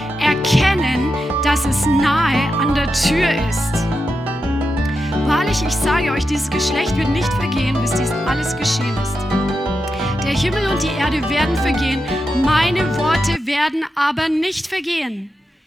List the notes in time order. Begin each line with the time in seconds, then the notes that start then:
Already playing: A1 A2 D4
0.09 A3 G5
0.25 D3 A3 D4 F#4 A5
0.44 D4 A#5
0.60 D2 D3 A3 A5
0.78 D4 A#5
0.95 D3 A3 D4 F#4 B5
1.14 D4 C#6
1.29 C#2 C#4 D4 D6
1.48 A3 C#6
1.64 B1 G2 D4 B5
1.83 D4 A#5
1.99 A1 A2 C#4 A5
2.18 B5
2.34 E3 A3 C#4 E4 C#6
2.53 E4 D6
2.69 E1 E2 C#4 C#6
2.88 A3 A5
3.03 E3 A3 C#4 E4 F#5
3.22 E4 G5
3.38 A1 A2 A3 A5
3.50 B5
3.57 C#4
3.62 A5
3.73 E3 A3 C#4 E4 G4 G5
3.92 A3 C#4 E4 F#5
4.08 B1 B2 E4 E5
4.26 G4 A4
4.43 C#2 C#3 C#4
4.61 E4 G#5
4.77 D2 D3 D4 A5
4.96 G5
5.12 D3 A3 D4 F#4 F#5
5.31 D4 F#5
5.47 A1 A2 D4
5.65 A3
5.82 D3 A3 D4 F#4
6.00 D4
6.17 D2 D3 D4
6.35 A3
6.52 D3 A3 D4 F#4 D5 A5
6.70 B3 D4 G#4
6.86 A1 F#2 A3 D4 A4
7.05 B3 D4 G4
7.21 G2 A3 D4 F#4 B4 D5 A5
7.40 D4 F#4 D5
7.56 A1 A2 A3 E4 C#5
7.75 E4 F#4 D5
7.91 E3 A3 C#4 F#4 A4 C#5 E5 F#5
8.10 A3 G4 F5
8.26 B1 B2 E4 A4 F#5
8.46 E4
8.61 A1 A2 A3 F#4 C#5 F#5
8.80 E4 G4 E5
8.96 G1 G2 G3 G4 D5
9.14 B3 F#4 D#5
9.30 D3 G3 B3 G4 D5 E5 G5
9.48 B3 D4 G4 B4 G5
9.66 C#2 F#3 G3
9.84 G4
9.99 B1 G2 G3 B3 G4 D5 G5
10.19 G4
10.34 A1 A2 A3
10.52 C#4 G4 E5
10.68 E3 A3 C#4 E4 A4 C#5 D5 A5
10.87 D4 E4 C5
11.03 B1 E2 A3 E4 C#5
11.23 F#4 G4 D5
11.38 C#2 E3 A3 C#4 E4 A4 C#5 F#5 A5
11.57 C#4 E4 G4 B4 G5
11.74 D2 D3 D4 A4 F#5
11.92 B4 G5
12.08 C#2 D3 A3 D4 F#4 D5 A5
12.27 D3 D4 F#4 C#5 A#5
12.44 B1 A2 D4 D5 A5
12.63 A3 F#4 D5
12.78 A1 D3 A3 D4 F#4 A4 D5 F#5 A5
12.97 D4 F#4 C#5 A5
13.14 G1 G2 G3 D5 B5
13.32 B4 G5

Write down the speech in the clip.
erkennen, dass es nahe an der Tür ist. Wahrlich, ich sage euch, dieses Geschlecht wird nicht vergehen, bis dies alles geschehen ist. Der Himmel und die Erde werden vergehen, meine Worte werden aber nicht vergehen.